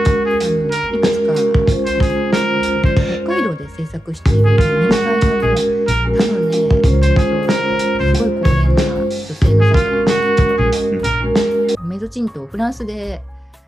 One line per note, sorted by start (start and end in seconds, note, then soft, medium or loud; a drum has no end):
0.00 0.63 G#3 medium
0.00 0.63 C#4 medium
0.00 0.23 F#4 medium
0.00 0.64 F#4 medium
0.00 0.64 A#4 loud
0.05 kick medium
0.05 closed hi-hat medium
0.25 0.37 G#4 medium
0.40 closed hi-hat medium
0.72 0.89 A#4 medium
0.72 closed hi-hat medium
0.88 1.31 G#3 medium
0.88 1.32 C#4 medium
0.88 1.32 F#4 medium
0.88 1.33 A#4 loud
1.03 snare loud
1.03 closed hi-hat medium
1.32 1.64 G#3 medium
1.32 1.64 C#4 medium
1.32 1.65 F#4 medium
1.32 1.65 A#4 medium
1.36 closed hi-hat medium
1.54 kick medium
1.66 1.97 G#3 medium
1.66 1.97 C#4 medium
1.66 1.98 F4 medium
1.66 1.98 C5 loud
1.66 kick loud
1.66 closed hi-hat medium
1.86 1.98 C5 medium
1.86 closed hi-hat medium
1.99 3.34 G#3 medium
1.99 3.34 C#4 medium
1.99 3.35 F4 medium
1.99 2.30 G#4 medium
1.99 3.35 C5 loud
1.99 kick medium
1.99 closed hi-hat medium
2.32 2.81 A#4 medium
2.32 snare loud
2.32 closed hi-hat medium
2.63 closed hi-hat medium
2.84 2.96 C5 medium
2.84 kick medium
2.97 kick loud
2.97 crash medium
3.29 3.47 C#5 medium
4.25 4.50 G#1 loud
4.25 4.72 G#3 medium
4.25 4.73 C#4 medium
4.25 4.73 F#4 medium
4.25 4.74 A#4 loud
4.25 kick loud
4.25 closed hi-hat medium
4.45 4.56 G#4 medium
4.58 4.87 F4 medium
4.58 kick medium
4.58 closed hi-hat medium
4.76 5.79 G#3 medium
4.76 5.79 C#4 medium
4.76 5.80 F#4 medium
4.76 5.80 A#4 loud
4.91 5.39 F#4 medium
4.91 snare loud
4.91 closed hi-hat medium
5.21 kick medium
5.21 closed hi-hat medium
5.42 5.52 A#1 medium
5.42 5.53 G#4 medium
5.56 closed hi-hat medium
5.87 6.11 A#1 medium
5.87 6.05 A#4 medium
5.87 closed hi-hat medium
6.04 6.47 G#3 medium
6.04 6.48 C#4 medium
6.04 6.48 F#4 medium
6.04 6.49 A#4 loud
6.19 snare loud
6.19 closed hi-hat medium
6.48 6.80 G#3 medium
6.48 6.80 C#4 medium
6.48 6.81 F#4 medium
6.48 6.81 A#4 medium
6.52 closed hi-hat medium
6.71 kick medium
6.82 7.08 C#2 loud
6.82 7.13 G#3 medium
6.82 7.14 C#4 medium
6.82 7.14 F4 medium
6.82 7.15 C5 loud
6.82 kick loud
6.82 closed hi-hat medium
7.02 7.14 C5 medium
7.02 closed hi-hat medium
7.15 8.50 G#3 medium
7.15 8.50 C#4 medium
7.15 8.51 F4 medium
7.15 7.46 G#4 medium
7.15 8.51 C5 loud
7.15 kick loud
7.15 closed hi-hat medium
7.48 7.97 A#4 medium
7.48 snare loud
7.48 closed hi-hat medium
7.79 closed hi-hat medium
7.99 8.10 C#2 medium
7.99 8.11 C5 medium
8.15 closed hi-hat medium
8.43 8.69 C2 medium
8.43 8.62 C#5 medium
8.43 kick medium
8.43 closed hi-hat medium
8.64 9.06 G#3 medium
8.64 9.07 C#4 medium
8.64 9.07 F4 medium
8.64 9.08 C5 loud
8.77 snare loud
8.77 closed hi-hat medium
9.11 open hi-hat medium
9.42 9.66 G#1 loud
9.42 9.89 G#3 medium
9.42 9.89 C#4 medium
9.42 9.90 F#4 medium
9.42 9.90 A#4 loud
9.42 kick loud
9.42 closed hi-hat medium
9.61 9.73 G#4 medium
9.74 10.03 F4 medium
9.74 kick loud
9.74 closed hi-hat medium
9.92 10.95 G#3 loud
9.92 10.96 C#4 medium
9.92 10.96 F#4 medium
9.92 10.96 A#4 loud
10.07 10.56 F#4 medium
10.07 snare loud
10.07 closed hi-hat medium
10.37 kick medium
10.37 closed hi-hat medium
10.58 10.68 A#1 medium
10.58 10.69 G#4 medium
10.73 closed hi-hat medium
11.03 11.27 A#1 medium
11.03 11.21 A#4 medium
11.03 closed hi-hat medium
11.21 11.63 G#3 medium
11.21 11.64 C#4 medium
11.21 11.64 F#4 medium
11.21 11.65 A#4 loud
11.35 snare loud
11.35 closed hi-hat medium
11.64 11.75 G#3 medium
11.64 11.75 C#4 medium
11.64 11.75 F#4 medium
11.64 11.75 A#4 medium
11.69 closed hi-hat medium